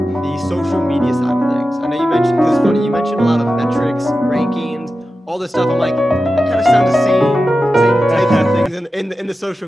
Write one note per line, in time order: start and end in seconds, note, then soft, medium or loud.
0.00 0.13 F#2 soft
0.00 0.57 F#4 medium
0.14 0.40 D5 soft
0.14 0.40 F#5 soft
0.14 0.40 B5 soft
0.43 0.71 F#2 soft
0.58 0.72 E4 medium
0.70 0.85 D4 medium
0.70 0.97 C#5 soft
0.70 0.97 F#5 soft
0.70 0.97 A#5 soft
0.86 1.00 C#4 medium
1.00 1.27 B2 soft
1.00 1.42 B3 medium
1.28 1.80 D5 soft
1.28 1.80 F#5 soft
1.28 1.80 B5 soft
1.41 1.83 C#4 medium
1.83 1.97 D4 medium
1.83 2.08 D5 soft
1.83 2.09 F#5 soft
1.83 2.09 B5 soft
1.99 2.12 E4 medium
2.12 2.38 B2 medium
2.12 2.39 F4 medium
2.38 2.51 D#4 medium
2.38 2.88 C#5 soft
2.38 2.88 F5 soft
2.38 2.88 C#6 soft
2.53 2.65 C#4 medium
2.64 3.19 G#3 medium
2.92 3.17 C#5 soft
2.92 3.17 F5 soft
2.92 3.17 C#6 soft
3.18 3.47 A#2 medium
3.18 3.61 A#3 medium
3.47 3.73 E5 soft
3.47 3.73 F#5 soft
3.47 3.74 C#6 soft
3.62 3.76 B3 medium
3.75 4.05 B2 soft
3.75 4.05 C#4 medium
4.04 4.20 D4 medium
4.04 4.33 D5 soft
4.04 4.33 F#5 soft
4.04 4.33 B5 soft
4.21 4.36 B3 medium
4.34 4.78 F#3 soft
4.34 4.95 A#3 medium
4.34 4.84 F#5 soft
4.34 4.84 C#6 soft
5.54 6.00 B2 medium
5.54 6.63 D#4 soft
5.54 5.68 B4 medium
5.69 5.83 C#5 medium
5.82 5.96 D#5 medium
5.98 6.11 C#5 medium
6.10 6.56 F#2 medium
6.10 6.25 D#5 medium
6.26 6.39 E5 medium
6.37 6.52 D#5 medium
6.53 6.67 E5 medium
6.66 7.10 B2 medium
6.66 7.71 C#4 soft
6.66 6.80 F5 medium
6.80 6.94 C#5 medium
6.94 7.07 D#5 medium
7.09 7.22 C#5 medium
7.21 7.65 C#3 medium
7.21 7.34 G#4 medium
7.35 7.48 F#4 medium
7.47 7.61 A#4 medium
7.62 7.75 G#4 medium
7.74 8.20 A#2 medium
7.74 8.27 A#3 soft
7.74 7.89 A#4 medium
7.89 8.03 B4 medium
8.02 8.16 C#5 medium
8.17 8.31 B4 medium
8.29 8.66 G#2 medium
8.29 8.66 B3 soft
8.29 8.44 C#5 medium
8.45 8.59 B4 medium
8.58 8.66 C#5 medium